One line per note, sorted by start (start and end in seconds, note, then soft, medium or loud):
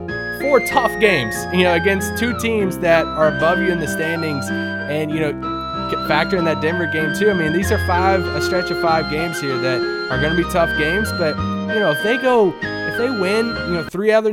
0.00 0.69 F3 medium
0.00 0.39 A#4 medium
0.00 0.39 G#5 medium
0.08 0.68 A#1 medium
0.08 1.33 A#2 medium
0.08 0.70 G#4 medium
0.08 0.42 G#6 medium
0.40 1.03 F4 medium
0.40 1.66 A#4 medium
0.40 0.72 C7 medium
0.70 1.30 A#1 medium
0.70 2.59 F3 medium
0.70 1.34 G#4 medium
0.70 1.33 G#4 medium
0.70 1.37 A#6 medium
1.03 2.57 F4 soft
1.03 2.28 C#5 medium
1.34 2.56 F2 medium
1.34 1.97 A#2 soft
1.34 2.56 G#4 medium
1.34 1.95 G#4 medium
1.34 1.66 G#6 medium
1.66 2.60 G#5 medium
1.66 1.72 A#6 medium
1.71 1.95 G6 medium
1.96 2.29 G#2 medium
1.96 2.59 G#4 medium
1.96 2.42 G#6 medium
2.28 2.60 A#2 medium
2.28 2.59 A#4 medium
2.59 3.19 C2 medium
2.59 3.86 C3 medium
2.59 3.21 E4 medium
2.91 3.55 E4 medium
2.91 4.16 A#4 medium
2.91 2.96 G6 medium
2.95 3.24 E6 medium
3.22 3.82 C2 medium
3.22 4.48 G3 medium
3.22 3.84 E4 medium
3.22 3.39 G4 medium
3.22 3.77 G6 loud
3.39 3.86 A#4 medium
3.53 4.49 E4 medium
3.53 4.79 C5 medium
3.78 3.87 G#6 medium
3.85 5.07 G2 medium
3.85 5.11 G2 soft
3.85 4.46 E4 medium
3.85 4.02 G4 medium
3.85 4.17 G6 loud
4.02 5.11 A#4 soft
4.15 5.42 G5 medium
4.15 4.46 F6 medium
4.46 5.08 G3 medium
4.46 5.09 E4 medium
4.46 5.08 E4 medium
4.46 4.91 G6 medium
4.78 5.41 A#4 medium
5.11 5.70 C2 medium
5.11 6.37 C3 medium
5.11 5.72 E4 medium
5.42 6.06 E4 soft
5.42 6.68 A#4 medium
5.42 6.07 E6 medium
5.73 6.33 C2 medium
5.73 6.99 G3 medium
5.73 6.35 E4 medium
5.73 6.38 A#4 medium
6.05 6.99 E4 soft
6.05 7.29 C5 medium
6.05 6.37 F6 medium
6.36 6.96 G2 medium
6.36 7.63 G2 soft
6.36 6.97 E4 medium
6.36 7.59 A#4 medium
6.36 6.66 E6 medium
6.66 7.62 E5 medium
6.66 6.72 A#6 medium
6.71 7.57 G6 medium
6.99 7.13 E3 medium
6.99 7.58 G3 medium
6.99 7.61 E4 medium
6.99 7.59 E4 medium
7.15 7.29 C3 medium
7.29 7.45 A#2 medium
7.29 7.61 A#4 medium
7.46 7.60 G2 medium
7.61 8.08 F2 medium
7.61 8.56 F2 loud
7.61 8.09 C3 medium
7.61 8.09 F3 medium
7.61 8.09 G#3 medium
7.61 8.08 C4 medium
7.61 8.22 F4 medium
7.61 8.07 F4 medium
7.61 10.10 G#4 medium
7.61 10.10 F5 medium
7.61 13.89 C6 medium
7.61 7.96 G#6 loud
7.61 7.66 A#6 loud
7.93 9.18 G#4 medium
7.93 7.99 G6 medium
7.98 8.86 F6 loud
8.08 8.24 F3 soft
8.08 8.24 G#3 soft
8.08 8.25 C4 soft
8.08 8.24 F4 soft
8.24 8.40 F2 medium
8.24 8.40 C3 medium
8.24 8.40 F3 medium
8.24 8.41 G#3 medium
8.24 8.39 C4 medium
8.24 8.86 F4 medium
8.24 8.38 F4 medium
8.39 8.54 F3 soft
8.39 8.55 G#3 soft
8.39 8.56 C4 soft
8.39 8.55 F4 soft
8.55 8.85 C2 medium
8.55 8.85 F3 medium
8.55 8.87 G#3 medium
8.55 8.87 C4 medium
8.55 8.88 F4 medium
8.55 9.80 C5 medium
8.86 9.16 C2 medium
8.86 9.16 F3 soft
8.86 9.17 G#3 soft
8.86 9.18 C4 medium
8.86 9.49 F4 medium
8.86 9.19 F4 medium
8.86 9.16 F6 loud
9.17 9.33 F3 medium
9.17 9.34 G#3 medium
9.17 9.32 C4 medium
9.17 9.31 F4 medium
9.17 10.12 F5 medium
9.17 9.35 F6 loud
9.32 9.48 F3 soft
9.32 9.48 G#3 soft
9.32 9.49 C4 soft
9.32 9.49 F4 soft
9.32 9.39 G6 medium
9.38 9.52 F6 loud
9.48 9.80 F2 medium
9.48 9.80 C3 medium
9.48 9.78 F3 medium
9.48 9.80 G#3 medium
9.48 9.81 C4 medium
9.48 10.12 F4 medium
9.48 9.81 F4 medium
9.48 9.56 E6 medium
9.55 10.13 F6 loud
9.79 9.96 F3 medium
9.79 9.96 G#3 medium
9.79 9.96 C4 medium
9.79 9.94 F4 medium
9.79 10.13 G#4 medium
9.96 10.12 F3 soft
9.96 10.12 G#3 soft
9.96 10.12 C4 soft
9.96 10.12 F4 soft
10.10 11.06 C2 loud
10.10 10.59 C3 medium
10.10 10.59 D#3 medium
10.10 10.59 A#3 medium
10.10 10.58 C4 medium
10.10 10.74 D#4 medium
10.10 10.57 G4 medium
10.10 12.59 A#4 medium
10.10 13.89 D#5 medium
10.10 10.42 G6 loud
10.43 11.69 A#4 medium
10.43 10.61 D#6 medium
10.58 10.73 A#3 soft
10.58 10.74 C4 soft
10.58 10.74 G4 medium
10.58 11.06 G6 medium
10.73 10.90 C3 medium
10.73 10.90 D#3 medium
10.73 10.90 A#3 medium
10.73 10.89 C4 medium
10.73 11.36 D#4 medium
10.73 10.88 G4 medium
10.89 11.05 A#3 soft
10.89 11.05 C4 soft
10.89 11.05 G4 soft
11.05 11.35 G2 medium
11.05 11.35 D#3 medium
11.05 11.36 A#3 medium
11.05 11.37 C4 medium
11.05 11.38 G4 medium
11.05 12.31 C5 medium
11.05 11.36 F6 loud
11.36 11.67 G2 loud
11.36 11.67 D#3 soft
11.36 11.68 A#3 soft
11.36 11.68 C4 medium
11.36 11.98 D#4 medium
11.36 11.69 G4 medium
11.36 11.66 D#6 medium
11.68 11.98 D#3 medium
11.68 11.99 A#3 medium
11.68 11.99 C4 medium
11.68 12.00 G4 medium
11.68 12.62 D#5 medium
11.68 12.31 G6 loud
11.99 12.30 C3 medium
11.99 12.29 D#3 medium
11.99 12.30 A#3 medium
11.99 12.31 C4 medium
11.99 12.61 D#4 medium
11.99 12.32 G4 medium
12.30 12.46 D#3 medium
12.30 12.46 A#3 medium
12.30 12.46 C4 medium
12.30 12.44 G4 medium
12.30 12.62 A#4 medium
12.45 12.63 A#3 soft
12.45 12.62 C4 soft
12.45 12.61 G4 soft
12.61 13.56 G#1 loud
12.61 13.08 G#2 medium
12.61 13.09 D#3 medium
12.61 13.09 G#3 medium
12.61 13.09 C4 medium
12.61 13.23 D#4 medium
12.61 13.08 D#4 medium
12.61 13.89 G#4 medium
12.61 13.07 G#4 medium
12.61 12.95 G#6 loud
12.61 12.66 A#6 medium
12.93 13.89 G#4 medium
12.93 12.99 G6 medium
12.98 13.87 F6 medium
13.09 13.24 G#3 soft
13.09 13.24 C4 soft
13.09 13.25 D#4 soft
13.09 13.24 G#4 medium
13.24 13.40 G#2 medium
13.24 13.40 D#3 medium
13.24 13.40 G#3 medium
13.24 13.41 C4 medium
13.24 13.86 D#4 medium
13.24 13.40 D#4 medium
13.24 13.39 G#4 medium
13.40 13.53 G#3 soft
13.40 13.55 C4 soft
13.40 13.56 D#4 soft
13.40 13.56 G#4 soft
13.55 13.85 D#2 medium
13.55 13.85 G#3 medium
13.55 13.87 C4 medium
13.55 13.88 D#4 medium
13.55 13.88 G#4 medium
13.55 13.89 C5 medium